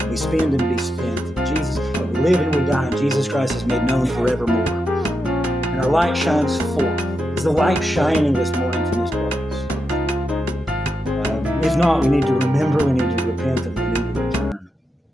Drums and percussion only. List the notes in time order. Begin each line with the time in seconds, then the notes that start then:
0.00 high bongo, high conga, high timbale, claves, maracas
0.20 high bongo, high conga, maracas
0.39 high bongo, low bongo, high conga, high timbale, low timbale, maracas
0.58 high bongo, high conga, high timbale, maracas
0.78 high bongo, high conga, high timbale, claves, maracas
0.97 high conga, maracas
1.17 high bongo, high conga, high timbale, low timbale, maracas
1.36 high bongo, high conga, maracas
1.56 high bongo, high conga, low conga, high timbale, claves, maracas
1.75 high bongo, high conga, low conga, maracas
1.94 high bongo, low bongo, high conga, high timbale, low timbale, claves, maracas
2.14 high bongo, high conga, maracas
2.33 high bongo, high conga, high timbale, maracas
2.53 high bongo, high conga, high timbale, claves, maracas
2.72 high bongo, high conga, low timbale, maracas
2.92 high conga, high timbale, maracas
3.11 high bongo, high conga, high timbale, claves, maracas
3.31 high bongo, high conga, maracas
3.50 high bongo, low bongo, high conga, high timbale, low timbale, maracas
3.69 high bongo, high conga, high timbale, maracas
3.89 high bongo, high conga, high timbale, claves, maracas
4.08 high conga, maracas
4.27 high bongo, high conga, high timbale, low timbale, maracas
4.47 high bongo, high conga, maracas
4.66 high bongo, high conga, low conga, high timbale, claves, maracas
4.85 high bongo, high conga, maracas
5.05 high bongo, low bongo, high conga, high timbale, low timbale, claves, maracas
5.25 high bongo, high conga, maracas
5.44 high bongo, high conga, high timbale, maracas
5.63 high bongo, high conga, high timbale, claves, maracas
5.83 high bongo, high conga, low timbale, maracas
6.02 high conga, high timbale, maracas
6.21 high bongo, high conga, high timbale, claves, maracas
6.41 high bongo, high conga, maracas
6.60 high bongo, low bongo, high conga, high timbale, low timbale, maracas
6.79 high bongo, high conga, high timbale, maracas
6.98 high bongo, high timbale, claves, maracas
7.18 high conga, maracas
7.37 high bongo, high conga, high timbale, low timbale, maracas
7.57 high bongo, high conga, maracas
7.76 high bongo, high conga, low conga, high timbale, claves, maracas
7.95 high bongo, high conga, low conga, maracas
8.15 high bongo, low bongo, high conga, high timbale, low timbale, claves, maracas
8.34 high bongo, high conga, maracas
8.54 high bongo, high conga, high timbale, maracas
8.73 high bongo, high conga, high timbale, claves, maracas
8.92 high bongo, high conga, low timbale, maracas
9.12 high conga, high timbale, maracas
9.31 high bongo, high conga, high timbale, claves, maracas
9.51 high bongo, high conga, maracas
9.70 high bongo, low bongo, high conga, high timbale, low timbale, maracas
9.89 high bongo, high conga, high timbale, maracas
10.09 high bongo, high conga, high timbale, claves, maracas
10.28 high conga, maracas
10.47 high bongo, high conga, high timbale, low timbale, maracas
10.67 high bongo, high conga, maracas
10.86 high bongo, high conga, low conga, high timbale, claves, maracas
11.06 high bongo, high conga, low conga, maracas
11.24 high bongo, low bongo, high conga, high timbale, low timbale, claves, maracas
11.44 high bongo, high conga, maracas
11.63 high bongo, high conga, high timbale, maracas
11.83 high bongo, high conga, high timbale, claves, maracas
12.02 high bongo, high conga, low timbale, maracas
12.22 high conga, high timbale, maracas
12.41 high bongo, high conga, high timbale, claves, maracas
12.61 high bongo, high conga, maracas
12.79 high bongo, low bongo, high conga, high timbale, low timbale, maracas
12.99 high bongo, high conga, high timbale, maracas
13.18 high bongo, high conga, high timbale, claves, maracas
13.38 high conga, maracas
13.57 high bongo, high conga, high timbale, low timbale, maracas
13.76 high bongo, high conga, maracas
13.95 high bongo, high conga, low conga, high timbale, claves, maracas
14.15 high bongo, high conga, low conga, maracas
14.34 high bongo, low bongo, high conga, high timbale, low timbale, claves, maracas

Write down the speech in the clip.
And we spend and be spent. And Jesus, and we live and we die, and Jesus Christ is made known forevermore. And our light shines forth. Is the light shining this morning from this place? Um, if not, we need to remember, we need to repent, and we need to return